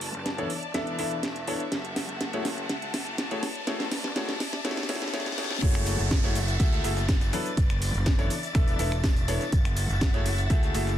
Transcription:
Already playing: fingered electric bass F#1, violin section B4 D5 A5, riser
0.01 open hi-hat
0.14 fingered electric bass F#1, closed hi-hat
0.26 snare, closed hi-hat
0.38 grand piano E3 B3 D4 E4 A4 C#5, closed hi-hat
0.50 violin section E5, open hi-hat
0.63 closed hi-hat
0.74 fingered electric bass E1, grand piano E3 B3 D4 E4 A4 E5, snare, closed hi-hat
0.87 closed hi-hat
0.99 fingered electric bass E1, grand piano E3 B3 D4 E4 A4 E5, open hi-hat
1.11 closed hi-hat
1.23 snare, closed hi-hat
1.36 closed hi-hat
1.47 grand piano B3 D4 E4 A4 C#5, open hi-hat
1.60 closed hi-hat
1.72 fingered electric bass F#1, violin section F#5 A5, snare, closed hi-hat
1.85 closed hi-hat
1.96 snare, open hi-hat
2.09 fingered electric bass F#1, closed hi-hat
2.21 snare, closed hi-hat
2.33 grand piano A3 E4 F#4 G#4 C#5, closed hi-hat
2.45 snare, open hi-hat
2.58 closed hi-hat
2.69 fingered electric bass C#2, snare, closed hi-hat
2.82 closed hi-hat
2.94 fingered electric bass F#1, snare, open hi-hat
3.07 closed hi-hat
3.18 snare, closed hi-hat
3.31 grand piano A3 E4 F#4 G#4 C#5, closed hi-hat
3.43 violin section B4 D5, snare, open hi-hat
3.55 closed hi-hat
3.67 fingered electric bass F#1, grand piano A3 E4 F#4 G#4 C#5, snare, closed hi-hat
3.80 snare, closed hi-hat
3.92 snare, open hi-hat
4.04 fingered electric bass F#1, snare
4.16 grand piano A3 E4 F#4 G#4 C#5, snare, closed hi-hat
4.29 snare, closed hi-hat
4.40 violin section E5, snare, open hi-hat
4.53 snare, closed hi-hat
4.65 grand piano A3 E4 F#4 G#4 C#5, snare, closed hi-hat, reverse cymbal
4.71 snare
4.77 snare, closed hi-hat
4.83 snare
4.89 fingered electric bass E2, grand piano A3 E4 F#4 G#4 C#5, snare, open hi-hat
4.95 snare
5.02 snare
5.08 snare
5.13 grand piano A3 E4 F#4 G#4 C#5, snare, closed hi-hat
5.20 snare
5.26 snare, closed hi-hat
5.32 snare
5.38 grand piano A3 E4 F#4 G#4 C#5, snare, open hi-hat
5.44 snare
5.51 snare, closed hi-hat
5.56 snare
5.62 fingered electric bass F#1, grand piano A3 E4 F#4 G#4 C#5, violin section E5 F#5 A6, kick, closed hi-hat, tambourine, downlifter, shaker
5.75 finger snap, closed hi-hat, shaker
5.86 closed hi-hat, open hi-hat, tambourine, shaker
5.98 fingered electric bass F#1, closed hi-hat, tambourine, shaker
6.11 kick, snare, closed hi-hat, tambourine, shaker
6.24 grand piano A3 E4 F#4 G#4 C#5, closed hi-hat, tambourine
6.35 closed hi-hat, open hi-hat, tambourine, shaker
6.48 closed hi-hat, tambourine, shaker
6.60 fingered electric bass C#2, grand piano A3 E4 F#4 G#4 E5, kick, closed hi-hat, tambourine, shaker
6.72 snare, closed hi-hat, shaker
6.84 fingered electric bass F#1, grand piano A3 E4 F#4 G#4 E5, snare, closed hi-hat, open hi-hat, tambourine, shaker
6.97 snare, closed hi-hat, tambourine, shaker
7.09 kick, snare, closed hi-hat, tambourine, shaker
7.21 snare, closed hi-hat, tambourine, shaker
7.33 grand piano F#3 B3 D4 E4 A4 B4, violin section B4 D5, closed hi-hat, open hi-hat, tambourine, shaker
7.45 closed hi-hat, tambourine, shaker
7.57 fingered electric bass F#1, kick, closed hi-hat, tambourine, shaker
7.70 finger snap, closed hi-hat, shaker
7.82 open hi-hat, tambourine, shaker
7.94 fingered electric bass F#1, closed hi-hat, tambourine, shaker
8.06 kick, snare, closed hi-hat, tambourine, shaker
8.19 grand piano E3 B3 D4 E4 A4 C#5, closed hi-hat, tambourine
8.30 violin section E5, closed hi-hat, open hi-hat, tambourine, shaker
8.43 closed hi-hat, tambourine, shaker
8.55 fingered electric bass E1, grand piano E3 B3 D4 E4 A4 E5, finger snap, kick, closed hi-hat, tambourine, shaker
8.68 closed hi-hat, tambourine, shaker
8.79 fingered electric bass E1, grand piano E3 B3 D4 E4 A4 E5, closed hi-hat, open hi-hat, tambourine, shaker
8.92 finger snap, shaker
9.04 kick, snare, closed hi-hat, tambourine, shaker
9.16 closed hi-hat, tambourine, shaker
9.28 grand piano B3 D4 E4 A4 C#5, closed hi-hat, open hi-hat, tambourine, shaker
9.41 snare, closed hi-hat, tambourine, shaker
9.52 fingered electric bass F#1, violin section E5 F#5, kick, closed hi-hat, tambourine, shaker
9.65 finger snap, closed hi-hat, shaker
9.77 closed hi-hat, open hi-hat, tambourine, shaker
9.90 fingered electric bass F#1, closed hi-hat, tambourine, shaker
10.01 kick, snare, closed hi-hat, tambourine, shaker
10.14 grand piano A3 E4 F#4 G#4 C#5, closed hi-hat, tambourine
10.26 closed hi-hat, open hi-hat, tambourine, shaker
10.38 closed hi-hat, tambourine, shaker
10.50 fingered electric bass C#2, grand piano A3 E4 F#4 G#4 E5, kick, closed hi-hat, tambourine, shaker
10.63 snare, closed hi-hat, shaker
10.74 fingered electric bass F#1, grand piano A3 E4 F#4 G#4 E5, snare, closed hi-hat, open hi-hat, tambourine, shaker
10.87 snare, tambourine, shaker

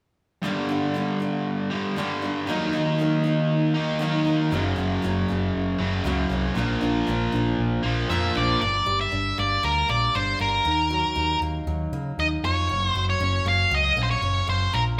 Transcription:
0.43 steel-string acoustic guitar G2 D3 G3 A#3 D4
0.69 steel-string acoustic guitar G3 A#3 D4
0.94 steel-string acoustic guitar D3 G3 A#3 D4
1.20 steel-string acoustic guitar G3 A#3 D4
1.70 overdriven electric guitar G2 D3 G3
1.96 steel-string acoustic guitar G2 D3 G3 A#3 D4
2.22 steel-string acoustic guitar G3 A#3 D4
2.47 steel-string acoustic guitar D#3 F#3 A#3 D#4
2.73 steel-string acoustic guitar F#3 A#3 D#4
2.98 steel-string acoustic guitar D#3 F#3 A#3 D#4
3.24 steel-string acoustic guitar F#3 A#3 D#4
3.74 overdriven electric guitar D#3 A#3 D#4
3.99 steel-string acoustic guitar D#3 F#3 A#3 D#4
4.25 steel-string acoustic guitar F#3 A#3 D#4
4.51 picked electric bass F#1, steel-string acoustic guitar F#2 C#3 F#3 A#3 C#4
4.76 picked electric bass F#1, steel-string acoustic guitar F#3 A#3 C#4
5.02 picked electric bass F#1, steel-string acoustic guitar C#3 F#3 A#3 C#4
5.28 picked electric bass F#1, steel-string acoustic guitar F#3 A#3 C#4
5.55 picked electric bass F#1
5.79 picked electric bass F#1, overdriven electric guitar F#2 C#3 F#3
6.04 picked electric bass C#2, steel-string acoustic guitar F#2 C#3 F#3 A#3 C#4
6.30 picked electric bass C2, steel-string acoustic guitar F#3 A#3 C#4
6.55 picked electric bass A#1, steel-string acoustic guitar A#2 F3 A#3 D4
6.81 picked electric bass A#1, steel-string acoustic guitar F3 A#3 D4
7.07 picked electric bass A#1, steel-string acoustic guitar A#2 F3 A#3 D4
7.32 picked electric bass A#1, steel-string acoustic guitar F3 A#3 D4
7.58 picked electric bass A#1
7.83 picked electric bass A#1, overdriven electric guitar A#2 F3 A#3
8.09 picked electric bass F2, steel-string acoustic guitar A#2 F3 A#3 D4, lead electric guitar E5
8.35 picked electric bass A#1, steel-string acoustic guitar F3 A#3 D4, lead electric guitar D5
8.61 picked electric bass G1, steel-string acoustic guitar G2, lead electric guitar D5
8.86 picked electric bass G1, steel-string acoustic guitar G3
9.01 lead electric guitar E5
9.12 picked electric bass G1, steel-string acoustic guitar D4
9.38 picked electric bass G1, steel-string acoustic guitar A#3, lead electric guitar D5
9.63 picked electric bass D2, steel-string acoustic guitar G3, lead electric guitar A#4
9.89 picked electric bass A#1, steel-string acoustic guitar A#3, lead electric guitar D5
10.15 picked electric bass G1, steel-string acoustic guitar D4, lead electric guitar C5
10.39 picked electric bass G1, steel-string acoustic guitar A#3, lead electric guitar A#4
10.65 picked electric bass D#2, steel-string acoustic guitar D#3
10.90 steel-string acoustic guitar F#3
11.16 picked electric bass D#2, steel-string acoustic guitar D#4
11.41 picked electric bass D#2, steel-string acoustic guitar A#3
11.67 picked electric bass D#2, steel-string acoustic guitar F#3
11.92 picked electric bass C#3, steel-string acoustic guitar A#3
12.18 picked electric bass D#2, steel-string acoustic guitar D#4, lead electric guitar D#5
12.44 picked electric bass F2, steel-string acoustic guitar A#3, lead electric guitar C#5
12.69 picked electric bass F#1, steel-string acoustic guitar F#2
12.87 lead electric guitar C5
12.95 picked electric bass F#1, steel-string acoustic guitar F#3
13.10 lead electric guitar C#5
13.20 picked electric bass F#1, steel-string acoustic guitar C#4
13.45 picked electric bass F#1, steel-string acoustic guitar A#3, lead electric guitar F5
13.71 picked electric bass C#2, steel-string acoustic guitar F#3, lead electric guitar D#5
13.96 picked electric bass A#1, steel-string acoustic guitar A#3
14.03 lead electric guitar C5
14.11 lead electric guitar C#5
14.22 picked electric bass F#1, steel-string acoustic guitar C#4
14.48 picked electric bass F#1, steel-string acoustic guitar A#3, lead electric guitar C5
14.73 picked electric bass A#1, steel-string acoustic guitar A#2, lead electric guitar A#4

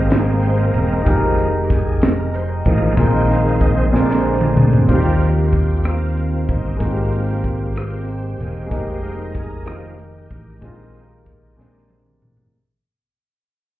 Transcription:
Already playing: fingered electric bass G#1, grand piano G#2 C4 G4 G#4 A#4, tonewheel organ G#3 A#3 C4 A#4, analog synth pad C5 D#5 G5 A#5
0.10 tonewheel organ G#4, snare, closed hi-hat
0.42 tonewheel organ C5, closed hi-hat
0.58 tonewheel organ A#4
0.74 fingered electric bass E1, closed hi-hat
1.02 fingered electric bass F1, tonewheel organ D#3 F3 G#3, grand piano D#4 G4
1.06 tonewheel organ A#3, grand piano G#4 A#4, analog synth pad D#5, kick, closed hi-hat
1.38 closed hi-hat
1.64 tonewheel organ G4
1.70 tonewheel organ G#4, kick, snare, closed hi-hat
2.02 tonewheel organ A#4, snare, closed hi-hat
2.34 tonewheel organ C5, closed hi-hat
2.65 fingered electric bass A1, tonewheel organ D#3 F3 G#3 A#3 D#5, kick, closed hi-hat
2.96 fingered electric bass A#1, grand piano A#2 D#4 F4 G#4, tonewheel organ D#3 G#3 C4 G5, analog synth pad F5, kick, closed hi-hat
3.00 grand piano A#4
3.29 tonewheel organ F5, snare, closed hi-hat
3.61 tonewheel organ D#5, kick, closed hi-hat
3.77 tonewheel organ C5
3.91 fingered electric bass A#1, grand piano A#2 C4 D4 G#4 A#4, tonewheel organ D3 G#3 C4 D5, analog synth pad C5 D5 G#5, snare
4.10 snare
4.17 tonewheel organ C5
4.24 tonewheel organ A#4
4.41 mid tom
4.56 fingered electric bass D2, mid tom
4.73 floor tom
4.85 fingered electric bass D#2, tonewheel organ F3 G3 C4 F4 G4 A#4, grand piano C4 D#4
4.89 grand piano D#3 F4, kick, crash
4.93 grand piano G4
5.21 closed hi-hat
5.52 tonewheel organ G4, kick, cross-stick, closed hi-hat
5.84 tonewheel organ A#3 C4 F4, cross-stick, closed hi-hat
6.17 closed hi-hat
6.48 fingered electric bass G1, tonewheel organ D#4, kick, closed hi-hat
6.77 fingered electric bass G#1, grand piano G#2 G#3 A#3, kick, closed hi-hat
6.81 tonewheel organ A#3 C4 F4 G4, grand piano C4 F#4
6.91 grand piano G4
7.13 cross-stick, closed hi-hat
7.44 kick, closed hi-hat
7.76 cross-stick, closed hi-hat
8.08 closed hi-hat
8.39 fingered electric bass E1, tonewheel organ G#3 A#3 C4, closed hi-hat
8.66 grand piano G#3 A#3
8.71 fingered electric bass F1, tonewheel organ G#3 A#3 D#4 G4 A#4 C5, grand piano D#4 G4, kick, closed hi-hat
9.04 closed hi-hat
9.34 tonewheel organ G#4, kick, closed hi-hat
9.64 tonewheel organ D#3 F3 G#3 A#3 D#4 G4 A#4, cross-stick, closed hi-hat
9.99 closed hi-hat
10.30 fingered electric bass A1, kick, closed hi-hat
10.61 fingered electric bass A#1, grand piano A#2 G#3 A#3 D4 F4, tonewheel organ G#3 C4 D#4, kick, closed hi-hat
10.70 grand piano D#4
10.94 cross-stick, closed hi-hat
11.26 kick, closed hi-hat
11.56 fingered electric bass A#1, grand piano C3 G#3 A#3 C4, tonewheel organ G#3 C4 D4, snare
11.60 grand piano D4
11.90 high tom
12.06 mid tom
12.22 fingered electric bass A1, mid tom
12.37 floor tom

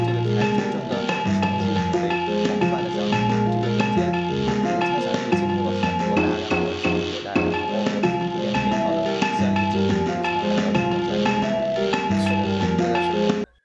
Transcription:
Already playing: fingered electric bass A#2, upright piano F3 F4 F5
0.08 high conga, low agogo, long guiro
0.24 upright piano G#3 G#4 A#4, high conga
0.40 fingered electric bass C2, high conga, low agogo, short guiro, claves
0.58 upright piano G3 G4 A#4, high conga, low agogo, short guiro
0.75 upright piano E3 E4 E5, high conga, long guiro
0.90 upright piano G3 G4 A#4, high conga, low agogo
1.09 low conga, low agogo, short guiro, claves
1.25 fingered electric bass G2, upright piano E3 E4 E5, high conga, short guiro
1.42 low conga, low agogo, long guiro, claves
1.59 fingered electric bass G2, upright piano G3 G4 A#4, low conga
1.75 fingered electric bass F2, low conga, low agogo, short guiro
1.93 upright piano F3 F4 F5, low conga, short guiro
2.10 high conga, low agogo, long guiro, claves
2.27 upright piano G#3 G#4 C5, high conga
2.44 high conga, low agogo, short guiro
2.61 fingered electric bass C2, upright piano F3 F4 F5, high conga, low conga, low agogo, short guiro, claves
2.78 high conga, low conga, low agogo, long guiro
2.93 upright piano G#3 G#4 C5, high conga
3.12 fingered electric bass A#1, high conga, low agogo, short guiro, claves
3.29 upright piano G#3 G#4 A#4, high conga, low agogo, short guiro
3.46 upright piano F3 F4 F5, high conga, long guiro
3.63 upright piano G#3 G#4 A#4, high conga, low agogo
3.79 high conga, low agogo, short guiro, claves
3.96 fingered electric bass F2, upright piano F3 F4 F5, high conga, short guiro
4.13 high conga, low agogo, long guiro, claves
4.29 fingered electric bass C#2, upright piano G#3 G#4 A#4, high conga
4.47 fingered electric bass C2, high conga, low timbale, low agogo, short guiro
4.63 upright piano F3 F4 F5, high conga, short guiro
4.80 high conga, low agogo, long guiro, claves
4.97 upright piano A#3 A#4 C5, high conga
5.14 high conga, low agogo, short guiro
5.31 fingered electric bass G2, upright piano F3 F4 F5, high conga, low conga, low agogo, short guiro, claves
5.49 high conga, low conga, low agogo, long guiro
5.66 upright piano A#3 A#4 C5, high conga
5.83 fingered electric bass F2, high conga, low agogo, short guiro, claves
5.99 upright piano G#3 G#4 C5, high conga, low agogo, short guiro
6.16 fingered electric bass F2, upright piano D#4 F4 G#4, high conga, high timbale, long guiro, claves
6.50 fingered electric bass F2, upright piano D#4 F4 G#4, high conga, high timbale, long guiro, claves
6.84 fingered electric bass F2, upright piano D#4 F4 G#4, high conga, high timbale, long guiro, claves
7.35 fingered electric bass F2, upright piano D#4 F4 G#4, high conga, high timbale, long guiro, claves
7.52 high conga, low agogo, long guiro, claves
7.68 upright piano G#3 G#4 C5, high conga
7.86 high conga, low agogo, short guiro
8.03 fingered electric bass C2, upright piano F3 F4 F5, high conga, low conga, low agogo, short guiro, claves
8.20 high conga, low conga, low agogo, long guiro
8.36 upright piano G#3 G#4 C5, high conga
8.54 fingered electric bass C2, high conga, low agogo, short guiro, claves
8.71 upright piano E3 E4 E5, high conga, low agogo, short guiro
8.88 upright piano E3 E4 E5, high conga, long guiro
9.05 upright piano G3 G4 A#4, high conga, low agogo
9.22 high conga, low agogo, short guiro, claves
9.38 fingered electric bass G2, upright piano E3 E4 E5, short guiro
9.56 high conga, low agogo, long guiro, claves
9.72 fingered electric bass G2, upright piano G3 G4 A#4, high conga
9.89 fingered electric bass F2, upright piano G3 G4, high conga, low agogo, short guiro
10.06 upright piano F3 F4 F5, high conga, short guiro
10.24 high conga, low agogo, long guiro, claves
10.41 upright piano G#3 G#4 C5, high conga
10.58 high conga, low agogo, short guiro
10.74 fingered electric bass C2, upright piano F3 F4 F5, high conga, low conga, low agogo, short guiro, claves
10.91 high conga, low conga, low agogo, long guiro
11.08 upright piano G#3 G#4 C5, high conga
11.25 fingered electric bass C2, high conga, low timbale, low agogo, short guiro, claves
11.42 upright piano E3 E4 E5, high conga, low agogo, short guiro
11.59 upright piano E3 E4 E5, high conga, long guiro
11.76 upright piano G3 G4 A#4, high conga, low agogo
11.93 high conga, low agogo, short guiro, claves
12.09 fingered electric bass G2, upright piano E3 E4 E5, high conga, short guiro
12.26 high conga, low agogo, long guiro, claves
12.44 fingered electric bass G2, upright piano G3 G4 A#4, high conga
12.61 fingered electric bass F2, upright piano G3 G4 A#4, high conga, low agogo, short guiro
12.79 upright piano F3 F4 F5, high conga, short guiro
12.95 high conga, low agogo, long guiro, claves
13.13 upright piano G#3 G#4 C5, high conga
13.29 high conga, low agogo, short guiro

